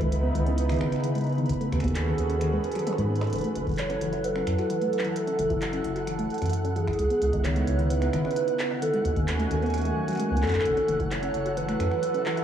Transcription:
Already playing: C#3 B3 D#4 E4 B4
0.00 C#2 D#3, kick, closed hi-hat
0.12 closed hi-hat
0.23 B3
0.35 C#2 D#3, closed hi-hat
0.46 C#4, closed hi-hat
0.58 closed hi-hat
0.69 D#3, finger snap, closed hi-hat
0.72 closed hi-hat
0.74 closed hi-hat
0.76 closed hi-hat
0.79 G#1, finger snap, closed hi-hat
0.92 D#4, finger snap, closed hi-hat
0.96 finger snap
1.00 D#3, finger snap, closed hi-hat
1.15 G#3, closed hi-hat
1.18 closed hi-hat
1.21 closed hi-hat
1.24 closed hi-hat
1.27 closed hi-hat
1.29 closed hi-hat
1.32 closed hi-hat
1.35 D#3, closed hi-hat
1.38 closed hi-hat
1.46 G#4 A4, kick, closed hi-hat
1.49 D#3 C#4 F#4, closed hi-hat
1.53 closed hi-hat
1.61 A3, closed hi-hat
1.72 D#2 D#3, finger snap, closed hi-hat
1.80 D#2 B3, finger snap, kick, closed hi-hat
1.84 finger snap, closed hi-hat
1.88 closed hi-hat
1.95 clap, closed hi-hat
2.07 D#3
2.18 D#2, closed hi-hat
2.30 C#4, closed hi-hat
2.41 D#3, finger snap, closed hi-hat
2.53 G#3
2.64 closed hi-hat
2.72 finger snap, closed hi-hat
2.75 F#3, closed hi-hat
2.79 closed hi-hat
2.87 closed hi-hat, high tom
2.93 snare
2.98 G#2 G#3, closed hi-hat
3.10 B3
3.16 closed hi-hat
3.21 D#4, finger snap, snare, closed hi-hat
3.24 closed hi-hat
3.27 closed hi-hat
3.30 E3 F#5, closed hi-hat
3.33 F#1 F#3 E4 A4, closed hi-hat
3.36 closed hi-hat
3.38 closed hi-hat
3.41 closed hi-hat
3.44 A3, closed hi-hat
3.56 F#1, closed hi-hat
3.67 F#1 E3, kick, closed hi-hat
3.69 closed hi-hat
3.72 closed hi-hat
3.74 closed hi-hat
3.76 C#5, clap, closed hi-hat
3.78 closed hi-hat
3.90 C#4, closed hi-hat
4.01 F#1 E3, closed hi-hat
4.13 E4, closed hi-hat
4.24 B4, closed hi-hat
4.36 C#4, finger snap
4.47 F#2, finger snap, closed hi-hat
4.59 F#4, finger snap, closed hi-hat
4.70 E3, closed hi-hat
4.81 A3, closed hi-hat
4.93 closed hi-hat
4.99 clap
5.04 E3, closed hi-hat
5.16 A4, closed hi-hat
5.27 C#4, closed hi-hat
5.39 F#1 E3, closed hi-hat
5.50 F#1 E4, kick, closed hi-hat
5.62 clap, closed hi-hat
5.73 C#4, closed hi-hat
5.84 F#1, closed hi-hat
5.96 F#4, closed hi-hat
6.07 E3, finger snap, closed hi-hat
6.19 A3, closed hi-hat
6.30 closed hi-hat
6.34 closed hi-hat
6.38 E3, finger snap, closed hi-hat
6.42 F#2, closed hi-hat
6.46 closed hi-hat
6.49 closed hi-hat
6.53 closed hi-hat
6.64 C#4, closed hi-hat
6.76 E3 G#4, closed hi-hat
6.87 E4, finger snap, kick
6.93 closed hi-hat
6.99 C#2 C#3 B3 D#4 E4, closed hi-hat
7.10 B3, closed hi-hat
7.22 C#2, closed hi-hat
7.33 C#2 D#4, kick, closed hi-hat
7.44 D#3 C#5, clap, closed hi-hat
7.56 G#3, closed hi-hat
7.67 C#2, closed hi-hat
7.79 D#3, closed hi-hat
7.90 B4, closed hi-hat
8.02 B3, finger snap, closed hi-hat
8.13 G#1 D#3, finger snap, closed hi-hat
8.25 C#4, finger snap
8.31 closed hi-hat
8.36 closed hi-hat
8.48 B3, closed hi-hat
8.59 clap, closed hi-hat
8.70 D#4
8.82 D#3 A3 C#4 F#4 A4 G#5, closed hi-hat
8.93 G#3, closed hi-hat
9.05 D#2, closed hi-hat
9.16 D#2 D#3, kick, closed hi-hat
9.28 clap, closed hi-hat
9.39 A3, closed hi-hat
9.51 D#2 D#3, closed hi-hat
9.62 B3, closed hi-hat
9.66 closed hi-hat
9.70 finger snap, closed hi-hat
9.74 closed hi-hat
9.78 closed hi-hat
9.81 A3, closed hi-hat
9.85 closed hi-hat
9.97 F#3
10.08 F#3, finger snap, closed hi-hat
10.10 finger snap, closed hi-hat
10.13 closed hi-hat
10.15 finger snap, closed hi-hat
10.17 G#3, closed hi-hat
10.20 closed hi-hat
10.31 C#2 B3
10.37 closed hi-hat
10.42 F#2 A4, clap, closed hi-hat
10.45 closed hi-hat
10.47 clap, closed hi-hat
10.49 closed hi-hat
10.52 kick, clap, closed hi-hat
10.54 kick, closed hi-hat
10.60 kick, clap
10.65 F#1 F#3 E4 A4, kick, closed hi-hat
10.69 kick
10.73 C#4, kick
10.77 closed hi-hat
10.88 F#1 E3, closed hi-hat
11.00 F#1 E4, kick, closed hi-hat
11.11 C#5, clap, closed hi-hat
11.23 C#4, closed hi-hat
11.34 F#1, closed hi-hat
11.46 F#4, closed hi-hat
11.57 E3 B4, closed hi-hat
11.69 A3, finger snap, closed hi-hat
11.80 F#2, finger snap, closed hi-hat
11.91 E3, finger snap
12.03 closed hi-hat
12.14 C#4, closed hi-hat
12.26 E3, clap
12.37 E4, closed hi-hat

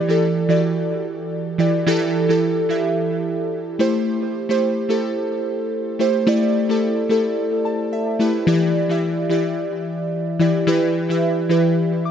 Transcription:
Already playing: E3 E4 G4 D5
0.09 E3 E4 G4 A4
0.49 E3 E4 F#4 D5
0.56 G4
1.58 E3 E4 G4 D5
1.86 E3 E4 G4 A4
2.29 E3 E4 G4 A4
2.69 E3 E4 G4 E5
3.79 A3 E4 G4 C5
4.49 A3 E4 G4 C5
4.89 A3 E4 G4 A4
5.99 A3 E4 G4 C5
6.27 A3 E4 G4 D5
6.69 A3 E4 G4 A4
7.09 A3 E4 G4 A4
7.65 A5
7.93 E5
8.19 A3 E4 G4 B4
8.47 E3 E4 G4 D5
8.89 E3 E4 G4 E5
9.29 E3 E4 G4 D5
10.39 E3 E4 G4 D5
10.67 E3 E4 G4 B4
11.09 E3 E4 G4 E5
11.49 E3 E4 G4 B4
12.05 D6

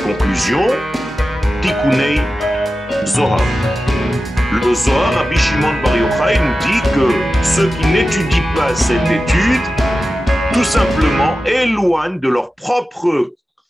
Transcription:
Already playing: D#3 C#4 D#4 A4
0.20 B2 G3 G4, kick, closed hi-hat
0.43 E4, closed hi-hat
0.58 F#4
0.69 D#3 D#4, closed hi-hat
0.93 D#3, snare, closed hi-hat
1.07 snare
1.18 D#3 B4, kick, closed hi-hat
1.42 G#2, kick, closed hi-hat
1.67 B3 D#5, closed hi-hat
1.92 D#4 B4, snare, closed hi-hat
2.16 G#2 G#3, kick, closed hi-hat
2.40 E4 D#5, closed hi-hat
2.54 F#4
2.65 D#4 B4, closed hi-hat
2.89 D#3 C#5, snare
3.02 high tom
3.14 G#2 F#5, mid tom
3.26 floor tom
3.37 B2 F#3 A3 D#4 G#4, kick, crash
3.63 D#4 C#5, muted overdriven electric guitar stroke, closed hi-hat
3.76 closed hi-hat
3.87 B2 F#3 A3 D#4 G#4, kick, snare, closed hi-hat
4.12 F#3, muted overdriven electric guitar stroke, closed hi-hat
4.25 closed hi-hat
4.37 B2 G#4, muted overdriven electric guitar stroke, kick, closed hi-hat
4.62 B4, muted overdriven electric guitar stroke, closed hi-hat
4.75 closed hi-hat
4.86 F#2 B2 F#3 A3 D#4 D#5, kick, snare, closed hi-hat
5.11 D#4 B4, muted overdriven electric guitar stroke, closed hi-hat
5.35 C#3 G#3 C#4 E4 G#4, kick, closed hi-hat
5.60 D#4, muted overdriven electric guitar stroke, closed hi-hat
5.85 C#3 G#3 C#4 E4 D#5, kick, snare, closed hi-hat
6.09 E3, muted overdriven electric guitar stroke, closed hi-hat
6.34 C#3 F#4 B4, muted overdriven electric guitar stroke, kick, closed hi-hat
6.60 E5, muted overdriven electric guitar stroke, closed hi-hat
6.72 closed hi-hat
6.83 G#2 C#3 G#3 C#4 E4 C#5, kick, snare, closed hi-hat
7.09 E2 E3 G#4, muted overdriven electric guitar stroke, closed hi-hat
7.33 E3 G#3 B3 D#4 E4, kick, closed hi-hat
7.58 B4, muted overdriven electric guitar stroke, closed hi-hat
7.72 closed hi-hat
7.81 E3 G#3 B3 E4 F#4, kick, snare, closed hi-hat
8.07 F#4 G#4, muted overdriven electric guitar stroke, closed hi-hat
8.20 closed hi-hat
8.31 E3, muted overdriven electric guitar stroke, kick, closed hi-hat
8.54 B2 B4, muted overdriven electric guitar stroke, closed hi-hat
8.68 closed hi-hat
8.78 E3 G#3 B3 D#4 E4 D#5, kick, snare, closed hi-hat
9.04 E2 G#4 B4, muted overdriven electric guitar stroke, snare, closed hi-hat
9.28 F#2 C#3 F#3 A3 C#4 G#4, kick, closed hi-hat
9.53 E4, muted overdriven electric guitar stroke, closed hi-hat
9.78 F#2 C#3 F#3 A3 C#4 E5, kick, snare, closed hi-hat
10.02 F#3, muted overdriven electric guitar stroke, closed hi-hat
10.27 F#2 G#4 C#5, muted overdriven electric guitar stroke, kick, snare
10.50 G#2 E5, muted overdriven electric guitar stroke, snare
10.74 F#2 G#2 C#3 F#3 A3 C#4 C#5, kick, snare
10.89 snare
11.00 E2 E3 G#3 B3 D#4 E4, kick, crash
11.05 G#4

